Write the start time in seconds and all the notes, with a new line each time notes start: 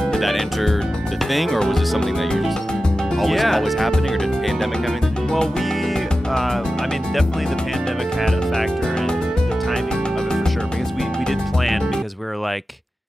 Already playing: E3 G5
0.00 B4 C5 E5
0.12 D2 D3 F#3 C4 D4 E4 A4 C5 D5 F#5, pandeiro, tamborim, shaker, surdo
0.27 C5 D5 F#5, pandeiro, shaker
0.39 pandeiro, tamborim
0.51 D2 F#3 C4 E4 C5 D5 F#5, pandeiro, tamborim, shaker, surdo
0.67 A1 A2, pandeiro, shaker, surdo
0.80 F#3 C4 E4 C5 D5 F#5, pandeiro, tamborim, shaker
0.93 D4 C5 D5 F#5, pandeiro
1.05 C5 D5 F#5, pandeiro, shaker, surdo
1.20 E2 E3 B3 D4 G#4 B4 E5, pandeiro, tamborim, shaker, surdo
1.35 G#4 B4 E5, pandeiro, shaker
1.47 A4, muted cavaquinho stroke, pandeiro, shaker
1.60 B1 B3 D4 G4 G#4 B4 E5, pandeiro, tamborim, shaker, surdo
1.75 E2 B2 D4 G#4 B4 E5, pandeiro, tamborim, shaker, surdo
1.89 B3 D4 G#4 A4 B4 E5, pandeiro, shaker
2.01 F#4, pandeiro, tamborim, shaker, surdo
2.15 E2 G#4 B4 E5, pandeiro, shaker, surdo
2.29 A1 A2 G3 C#4 E4 G4 A4 C#5 G5, pandeiro, tamborim, shaker, surdo
2.44 E4 A4 C#5 G5, pandeiro, shaker
2.56 A2, pandeiro, tamborim
2.69 G3 C#4 E4 A4 C#5 G5, pandeiro, tamborim, shaker, surdo
2.84 G2 E3, pandeiro, shaker, surdo
2.98 G3 C#4 E4 A4 C#5 G5, pandeiro, tamborim, shaker
3.10 E2 F4 G4 A4 C#5 G5, pandeiro
3.23 E4 A4 C#5 G5, pandeiro, shaker, surdo
3.38 D2 D3 A3 C4 D4 F4 A4 C5 F5, pandeiro, tamborim, shaker, surdo
3.53 pandeiro, tamborim, shaker
3.65 D4 A4 C5 F5, pandeiro
3.78 A1 A3 C4 D4 F4 A4 C5 F5, pandeiro, tamborim, shaker, surdo
3.93 C2 A2, pandeiro, tamborim, shaker, surdo
4.07 A4 C5 F5, pandeiro, tamborim, shaker
4.20 A3 C4 F4 G4, pandeiro, tamborim
4.32 A4 C5 F5, pandeiro, shaker, surdo
4.47 D#2 D#3 A3 B3 D#4 F#4 A4 B4 D#5, pandeiro, shaker, surdo
4.62 A4 B4 D#5, pandeiro, tamborim, shaker
4.73 A3 B3 D#4 F4 F#4 A4 B4 D#5, pandeiro, tamborim, surdo
4.86 D#4 F4 A4 B4 D#5, pandeiro, shaker, surdo
5.02 C#2 D#3 D#4, pandeiro, shaker, surdo
5.15 A3 B3 F#4 A4 B4 D#5, pandeiro, tamborim, shaker
5.27 D#4 A4 B4 D#5, pandeiro
5.40 D4 A4 B4 D#5, pandeiro, tamborim, shaker, surdo
5.55 E2 E3 B3 D4 G#4 B4 E5, pandeiro, tamborim, shaker, surdo
5.71 pandeiro, tamborim, shaker
5.82 B3 D4 G#4 B4 E5, pandeiro
5.95 B1 D4 G#4 B4 E5, pandeiro, tamborim, shaker, surdo
6.10 B1 B2 B3 D4 G#4, pandeiro, tamborim, shaker, surdo
6.24 G#4 B4 E5, pandeiro, tamborim, shaker
6.37 pandeiro, tamborim
6.49 G3 C#4 G#4 B4 E5, pandeiro, shaker, surdo
6.64 E2 E3 G4 A4 C#5 E5, pandeiro, shaker, surdo
6.77 A4 C#5 E5, pandeiro, tamborim, shaker
6.90 G4 A4 C#5 E5, pandeiro, tamborim
7.03 G3 C#4 F4 G4 A4 C#5 E5, pandeiro, shaker, surdo
7.19 E2, pandeiro, shaker, surdo
7.32 G3 C#4 F4 A4 C#5 E5, pandeiro, tamborim, shaker
7.44 F4 G4 A4 C#5 E5, pandeiro, shaker
7.57 E4 A4 C#5 E5, pandeiro, tamborim, shaker, surdo
7.73 F2 F3 C4 D4 A4 C5 F5, pandeiro, tamborim, shaker, surdo
7.87 pandeiro, tamborim, shaker
7.99 D4 A4 C5 F5, pandeiro
8.12 A1 C4 D4 A4 C5 F5, pandeiro, tamborim, shaker, surdo
8.28 F2 F3, pandeiro, tamborim, shaker, surdo
8.42 C4 D4 A4 C5 F5, pandeiro, tamborim, shaker
8.54 G4, pandeiro, tamborim
8.66 A4 C5 F5, pandeiro, shaker, surdo
8.82 E2 E3 B3 D4 F#4 G#4 B4 E5, pandeiro, shaker, surdo
8.96 B3 D4 G#4 B4 E5, pandeiro, tamborim, shaker
9.09 D4 G#4 B4 E5, pandeiro, tamborim, shaker, surdo
9.21 B3 D4 G#4 A4 B4 E5, pandeiro, shaker, surdo
9.36 B1 B2 B4, pandeiro, shaker, surdo
9.50 G#4 A4 B4 E5, pandeiro, tamborim, shaker
9.62 B3 D4 G#4 B4 E5, pandeiro
9.75 G4 G#4 B4 E5, pandeiro, tamborim, shaker, surdo
9.91 A1 A2 G3 C#4 E4 G4 A4 C#5 G5, pandeiro, tamborim, shaker, surdo
10.05 pandeiro, tamborim, shaker
10.17 G4 A4 C#5 G5, pandeiro
10.30 E2 G3 C#4 E4 G4 A4 C#5 G5, pandeiro, tamborim, shaker, surdo
10.45 E2 E3, pandeiro, tamborim, shaker, surdo
10.59 A4 C#5 G5, pandeiro, tamborim, shaker
10.72 G3 C#4 E4, pandeiro, tamborim, shaker
10.84 A4 C#5 G5, pandeiro, shaker, surdo
10.99 E2 A2 G4 A4 C#5 G5, pandeiro, shaker, surdo
11.13 A4 C#5 G5, pandeiro, tamborim, shaker
11.25 G1 G3 C#4 E4 G4 A4 C#5 G5, pandeiro, tamborim, shaker, surdo
11.39 G4 A4 C#5 G5, pandeiro, shaker, surdo
11.53 A1 E3, pandeiro, shaker, surdo
11.68 G3 C#4 E4 A4 C#5 G5, pandeiro, tamborim, shaker
11.80 C#2 G4 A4 C#5 G5, pandeiro
11.92 G4 A4 C#5 G5, pandeiro, tamborim, shaker, surdo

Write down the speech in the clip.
Did that enter the thing, or was this something that you were just always Yeah. always happening, or did pandemic have anything to do? with Well, we, uh, I mean, definitely the pandemic had a factor in the timing of it for sure because we we did plan because we were like,